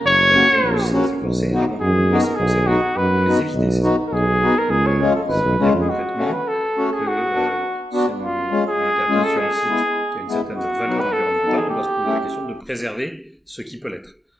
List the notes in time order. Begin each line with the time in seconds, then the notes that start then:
0.04 F#1 C#5
0.34 A#3 C#4 F#4
0.63 A#1
0.92 A#3 C#4 F#4
1.22 B1
1.54 B3 D#4 F#4
1.80 F#2 G#4
2.12 B3 D#4 F#4
2.22 A#4
2.35 G#4
2.40 B1
2.67 B3 D#4 F#4
2.97 F#2 B4
3.27 B3 D#4 F#4
3.55 B1
3.83 B3 D#4 F#4
4.07 A#4
4.12 B1 G#4
4.43 B3 D#4 F#4
4.58 A#4
4.69 C#2 G#4
4.87 C#5
5.00 G#3 C#4 F4
5.15 A4
5.28 G#1 B4
5.45 B1
5.60 C#2 G#3 C#4 F4
5.74 F2
5.81 G#4
5.89 F#4
6.18 A3 C#4 F#4
6.32 B4
6.48 A4
6.77 A3 C#4 F#4
6.89 A4
6.93 G#4
7.07 F#4
7.34 B3 D4 F#4
7.92 B3 D4 F#4
8.22 F4
8.51 G#3 C#4 F4
8.68 G#4
9.09 G#3 C#4 F4
9.24 A4
9.38 G#4
9.68 G#3 B3 E4
10.28 G#3 B3 E4
10.55 F#4
10.87 F#3 B3 D#4
11.00 B4
11.12 A4
11.46 F#3 B3 D#4
11.57 G#4
11.70 G4
12.05 A3 C#4 E4